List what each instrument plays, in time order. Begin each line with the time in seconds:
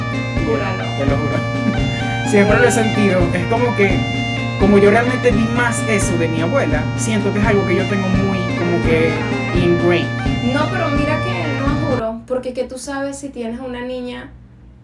Already playing: bagpipes A#2 A#3
0.01 bagpipes D5
0.13 bagpipes C5, snare
0.37 bagpipes D5, concert bass drum, snare
0.80 bagpipes F5 G5
0.96 snare
1.01 bagpipes D#5
1.07 bagpipes D5, concert bass drum, snare
1.31 snare
1.43 snare
1.55 snare
1.67 snare
1.74 bagpipes F5 G5, concert bass drum, snare
2.00 bagpipes G5, snare
2.24 bagpipes G#5, snare
2.48 bagpipes G5, concert bass drum, snare
2.73 snare
2.84 bagpipes F5
2.95 bagpipes D5, snare
3.10 bagpipes D5 F5
3.18 bagpipes C5, concert bass drum, snare
3.42 bagpipes A#4
3.55 snare
3.65 bagpipes D5
3.79 snare
3.83 bagpipes G5
3.89 bagpipes F5, concert bass drum, snare
4.14 snare
4.26 snare
4.37 bagpipes C5, snare
4.49 snare
4.60 bagpipes D5, concert bass drum, snare
4.84 snare
4.95 bagpipes D#5
5.03 bagpipes D5 F5
5.08 snare
5.24 bagpipes F5
5.31 bagpipes D#5, concert bass drum, snare
5.55 bagpipes F5, snare
5.60 bagpipes D#5
5.66 bagpipes D5
5.78 snare
6.02 bagpipes A#4, concert bass drum, snare
6.37 snare
6.61 snare
6.72 concert bass drum, snare
6.96 snare
7.08 snare
7.19 snare
7.31 snare
7.36 bagpipes D#5
7.43 bagpipes D5, concert bass drum, snare
7.79 bagpipes F5, snare
7.90 bagpipes D#5
8.02 snare
8.14 bagpipes D5, concert bass drum, snare
8.38 snare
8.49 bagpipes C5, snare
8.57 bagpipes D5
8.61 bagpipes A#4
8.84 bagpipes G#4, concert bass drum, snare
8.92 bagpipes A#4, snare
8.99 bagpipes G#4
9.08 snare
9.17 bagpipes C5, snare
9.21 bagpipes A#4
9.31 bagpipes C5, snare
9.49 bagpipes D#5
9.55 bagpipes D5, concert bass drum, snare
9.79 snare
10.02 snare
10.19 bagpipes G5
10.26 bagpipes F5, concert bass drum, snare
10.60 bagpipes D#5 F5, snare
10.69 bagpipes D#5
10.74 bagpipes D5
10.84 snare
10.96 concert bass drum, snare
11.20 snare
11.32 bagpipes C5
11.44 bagpipes A#4
11.59 bagpipes D#5
11.66 bagpipes D5, concert bass drum, snare
11.79 snare
11.90 snare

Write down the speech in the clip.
Júralo. te lo juro. Siempre lo he sentido. Es como que, como yo realmente vi más eso de mi abuela, siento que es algo que yo tengo muy como Oh que ingrained. No, pero mira que no juro, porque que tú sabes si tienes una niña,